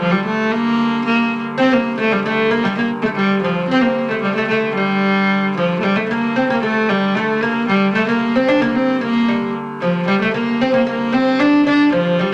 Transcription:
0.00 1.58 G2 medium
0.00 1.58 D3 medium
0.00 0.13 F3 medium
0.12 0.25 G3 medium
0.26 0.53 A3 medium
0.52 1.05 A#3 loud
1.05 1.42 A#3 medium
1.58 5.84 G2 medium
1.58 5.84 D3 medium
1.58 1.71 C4 medium
1.58 1.74 C4 loud
1.71 1.96 A#3 medium
1.71 1.99 A#3 medium
1.98 2.11 A3 medium
1.98 2.14 A3 medium
2.11 2.25 G3 medium
2.26 2.51 A3 medium
2.26 2.52 A3 medium
2.50 2.65 A#3 medium
2.64 2.76 G3 medium
2.64 2.78 G3 medium
2.77 2.89 A#3 medium
2.77 3.03 A#3 medium
3.02 3.09 A3 medium
3.02 3.18 A3 medium
3.16 3.41 G3 medium
3.16 3.44 G3 medium
3.42 3.68 F3 medium
3.42 3.72 F3 medium
3.69 3.83 C4 loud
3.69 4.10 C4 medium
3.81 4.10 A#3 medium
4.09 4.21 A3 medium
4.09 4.25 A3 medium
4.21 4.35 G3 medium
4.21 4.38 G3 medium
4.35 4.47 A3 medium
4.35 4.50 A3 medium
4.48 4.74 A3 medium
4.48 4.78 A3 medium
4.75 5.52 G3 medium
4.75 5.53 G3 medium
5.57 5.78 F3 medium
5.57 5.82 F3 medium
5.78 5.84 A3 medium
5.83 10.08 G2 medium
5.83 10.08 D3 medium
5.83 5.97 G3 medium
5.83 5.98 G3 medium
5.96 6.10 A3 medium
5.96 6.09 A3 medium
6.09 6.39 A#3 medium
6.09 6.35 A#3 medium
6.36 6.50 C4 medium
6.36 6.49 C4 medium
6.50 6.62 A#3 medium
6.63 6.88 A3 medium
6.63 6.91 A3 medium
6.89 7.16 G3 medium
6.89 7.17 G3 medium
7.14 7.43 A3 medium
7.14 7.41 A3 medium
7.41 7.68 A#3 medium
7.41 7.70 A#3 medium
7.68 7.93 G3 medium
7.68 7.97 G3 medium
7.94 8.07 A3 loud
7.94 8.08 A3 medium
8.08 8.37 A#3 medium
8.08 8.35 A#3 medium
8.36 8.50 C4 medium
8.36 8.49 C4 medium
8.48 8.62 D4 medium
8.48 8.63 D4 loud
8.61 8.77 A#3 medium
8.61 9.00 A#3 medium
8.76 9.01 C4 medium
9.01 9.26 A#3 medium
9.01 9.51 A#3 medium
9.28 9.53 G3 medium
9.81 10.06 F3 medium
9.81 10.08 F3 medium
10.08 12.33 G2 medium
10.08 12.33 D3 medium
10.08 10.20 G3 medium
10.08 10.22 G3 medium
10.22 10.34 A3 medium
10.34 10.61 A#3 medium
10.34 10.63 A#3 medium
10.61 10.74 C4 loud
10.61 10.73 C4 medium
10.74 10.85 A#3 medium
10.74 10.87 A#3 medium
10.87 11.12 A#3 medium
10.87 11.15 A#3 medium
11.12 11.40 C4 medium
11.12 11.41 C4 loud
11.40 11.66 D4 medium
11.40 11.65 D4 medium
11.66 11.91 D4 medium
11.66 11.94 D4 medium
11.92 12.19 F3 medium
11.92 12.22 F3 medium
12.19 12.33 G3 medium

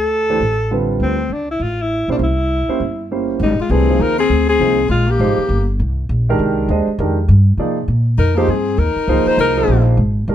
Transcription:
0.00 0.37 D2 medium
0.00 0.85 A4 medium
0.30 0.40 E3 medium
0.30 0.40 A3 medium
0.30 0.40 D4 medium
0.30 0.40 G4 medium
0.30 0.40 C5 medium
0.40 0.97 A1 medium
0.71 1.16 D3 medium
0.71 1.16 G3 medium
0.71 1.16 C4 soft
0.71 1.16 F4 medium
0.71 1.16 B4 medium
1.00 1.28 D2 medium
1.00 1.34 C4 medium
1.29 1.58 C#2 medium
1.29 1.50 D4 medium
1.51 1.64 E4 medium
1.59 2.05 A1 medium
1.59 1.83 F4 medium
1.82 2.10 E4 medium
2.08 2.18 B1 medium
2.08 2.19 A#3 medium
2.08 2.19 C#4 soft
2.08 2.16 D4 medium
2.08 2.20 E4 soft
2.08 2.19 G4 soft
2.08 2.20 C5 medium
2.19 2.65 C2 medium
2.23 3.08 E4 medium
2.68 2.79 A#3 soft
2.68 2.79 C#4 medium
2.68 2.79 E4 medium
2.68 2.80 G4 soft
2.68 2.79 C5 medium
2.68 muted upright bass stroke soft
2.80 3.37 G1 medium
3.11 3.41 A#3 medium
3.11 3.41 C#4 soft
3.11 3.41 E4 soft
3.11 3.41 G4 soft
3.11 3.41 C5 medium
3.39 3.57 G#1 medium
3.39 3.59 G3 medium
3.39 3.59 D#4 medium
3.59 3.72 G#3 medium
3.59 3.73 F4 medium
3.59 muted upright bass stroke soft
3.69 3.99 C2 medium
3.69 3.87 E3 soft
3.69 3.87 A3 soft
3.69 4.02 C4 medium
3.69 3.87 D4 soft
3.69 3.87 G4 soft
3.69 4.04 G#4 medium
3.69 3.87 B4 soft
3.89 4.15 F3 medium
3.89 4.15 A#3 soft
3.89 4.16 D#4 soft
3.89 4.16 G#4 soft
3.89 4.16 C5 medium
4.00 4.29 D#2 medium
4.00 4.18 D#4 medium
4.00 4.19 A#4 loud
4.19 4.47 C4 medium
4.19 4.47 G#4 medium
4.30 4.59 D2 medium
4.49 4.87 C4 medium
4.49 4.87 G#4 medium
4.59 4.89 C2 medium
4.59 4.77 F3 medium
4.59 4.77 A#3 soft
4.59 4.77 D#4 soft
4.59 4.77 G#4 soft
4.59 4.78 C5 medium
4.89 5.19 A#1 medium
4.89 5.09 G#3 medium
4.89 5.12 F4 medium
5.07 5.68 A#3 medium
5.07 5.69 G4 medium
5.19 5.37 G#1 medium
5.19 5.37 F3 medium
5.19 5.37 A#3 medium
5.19 5.37 D#4 medium
5.19 5.37 G#4 medium
5.19 5.37 C5 medium
5.38 muted upright bass stroke soft
5.49 5.78 G1 medium
5.79 6.09 C2 medium
6.09 6.38 A#1 medium
6.29 6.68 D#3 medium
6.29 6.68 G#3 medium
6.29 6.68 D4 medium
6.29 6.68 G4 medium
6.29 6.68 A#4 medium
6.39 6.68 C2 medium
6.69 6.86 D#2 medium
6.69 6.86 G#3 medium
6.69 6.87 D4 medium
6.69 6.86 G4 soft
6.69 6.87 C5 medium
6.69 6.87 D#5 medium
6.87 muted upright bass stroke soft
6.99 7.28 F2 medium
6.99 7.16 D#3 medium
6.99 7.16 G#3 medium
6.99 7.16 D4 medium
6.99 7.16 G4 medium
6.99 7.16 A#4 medium
7.28 7.57 G2 medium
7.58 7.87 C3 medium
7.58 7.76 F3 medium
7.58 7.76 A#3 medium
7.58 7.76 D#4 medium
7.58 7.76 G#4 medium
7.58 7.76 D5 medium
7.88 8.17 A#2 medium
8.18 8.47 F2 medium
8.18 8.37 D#4 medium
8.18 8.39 A#4 medium
8.36 8.48 F3 medium
8.36 8.48 A#3 medium
8.36 8.48 D#4 medium
8.36 8.52 G4 medium
8.36 8.48 G#4 medium
8.36 8.48 C5 medium
8.47 8.77 G2 medium
8.47 8.80 C4 medium
8.47 8.80 G#4 medium
8.78 8.95 D#2 medium
8.78 9.28 D#4 medium
8.78 9.29 A#4 medium
8.96 muted upright bass stroke soft
9.07 9.25 C#2 medium
9.07 9.53 F3 medium
9.07 9.53 A#3 medium
9.07 9.53 D#4 medium
9.07 9.54 G#4 medium
9.07 9.54 C5 medium
9.26 9.39 D#4 medium
9.26 9.39 C5 medium
9.26 muted upright bass stroke soft
9.38 9.67 C2 medium
9.38 9.84 D#4 medium
9.38 9.85 A#4 medium
9.57 9.96 F3 medium
9.57 9.96 A#3 medium
9.57 9.96 D#4 medium
9.57 9.96 G#4 medium
9.57 9.96 C5 medium
9.68 9.97 A#1 medium
9.97 10.27 G#1 medium
10.28 10.34 G1 medium
10.28 10.34 D#3 medium
10.28 10.34 G#3 soft
10.28 10.34 D4 medium
10.28 10.34 G4 medium
10.28 10.34 A#4 medium

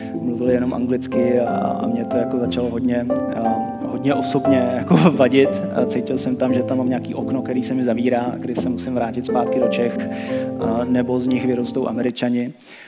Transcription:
0.00 0.42 A2 soft
0.00 0.14 E3 soft
0.00 0.48 A3 soft
0.00 0.48 C4 soft
0.00 0.13 A4 medium
0.14 0.46 E3 soft
0.46 2.40 F2 soft
0.80 1.33 C3 soft
1.12 1.43 A3 soft
1.12 1.44 C4 soft
1.12 1.46 C5 medium
1.47 1.99 G3 soft
1.47 2.11 F5 medium
1.80 2.09 A3 soft
1.80 2.09 C4 soft
2.11 2.44 C3 soft
2.11 2.43 E5 medium
2.44 4.42 F2 medium
2.77 3.33 C3 soft
3.10 3.43 C4 soft
3.10 3.43 D4 soft
3.10 3.46 D5 medium
3.45 4.00 A#3 soft
3.45 4.12 G5 medium
3.81 4.10 C4 soft
3.81 4.10 D4 soft
4.11 4.46 C3 soft
4.11 4.45 F5 medium
4.45 6.45 G2 medium
4.45 5.45 E5 medium
4.80 5.33 D3 soft
5.13 5.43 A3 soft
5.13 5.43 D4 soft
5.45 6.00 G3 soft
5.45 5.79 D5 medium
5.78 6.10 A3 soft
5.78 6.10 D4 soft
5.78 6.48 A4 medium
6.13 6.49 D3 soft
6.48 8.57 A2 soft
6.48 7.89 C5 medium
6.84 7.41 E3 soft
7.21 7.52 A3 soft
7.21 7.52 C4 soft
7.56 7.89 A3 soft
7.91 8.23 A3 soft
7.91 8.23 C4 soft
8.26 8.61 E3 soft
8.61 10.58 F2 soft
8.96 9.49 C3 soft
9.29 9.59 A3 soft
9.29 9.60 C4 soft
9.29 9.45 A4 medium
9.46 9.62 C5 medium
9.62 10.16 G3 soft
9.62 10.28 D5 medium
9.96 10.25 A3 soft
9.96 10.25 C4 soft
10.28 10.62 C3 soft
10.28 10.61 C5 medium
10.60 12.09 F2 soft
10.60 12.09 A#4 medium
10.95 11.48 C3 soft
11.27 11.58 C4 soft
11.27 11.58 D4 soft
11.61 12.09 A#3 soft
11.94 12.09 C4 soft
11.94 12.09 D4 soft

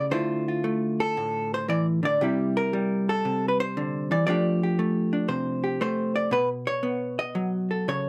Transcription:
0.00 0.11 C#3 medium
0.11 1.68 D3 medium
0.11 0.63 A3 soft
0.11 2.19 E4 soft
0.11 0.47 F4 soft
0.11 1.00 C5 medium
0.48 2.19 F4 soft
0.64 2.19 A3 medium
1.00 1.52 A4 medium
1.17 2.21 A2 medium
1.54 1.69 C5 medium
1.68 2.02 E3 medium
1.68 1.86 D5 medium
2.03 2.20 D3 medium
2.03 2.56 D5 medium
2.21 3.24 C3 medium
2.21 2.73 G3 soft
2.21 4.26 E4 soft
2.21 4.27 G4 soft
2.57 3.08 A#4 medium
2.73 4.28 G3 medium
3.09 3.48 A4 medium
3.25 4.26 C3 medium
3.48 3.59 B4 medium
3.60 4.11 C5 medium
3.77 4.11 D3 medium
4.11 4.27 E3 medium
4.11 4.25 D5 medium
4.27 6.29 F3 medium
4.27 4.79 A3 soft
4.27 5.12 D4 soft
4.27 4.62 G4 soft
4.27 5.28 D5 medium
4.63 5.62 G4 soft
4.79 5.80 A3 medium
5.13 6.29 D4 soft
5.28 6.29 C3 medium
5.28 5.79 C5 medium
5.64 6.29 G4 soft
5.81 6.34 A3 medium
5.81 6.15 C5 medium
6.16 6.32 D5 medium
6.31 7.88 B2 medium
6.31 6.49 B4 medium
6.67 7.18 C#5 medium
6.83 8.08 B3 medium
7.19 7.88 D#5 medium
7.35 8.08 F#3 medium
7.71 8.08 A4 soft
7.88 8.08 C#3 medium
7.88 8.08 C#5 medium

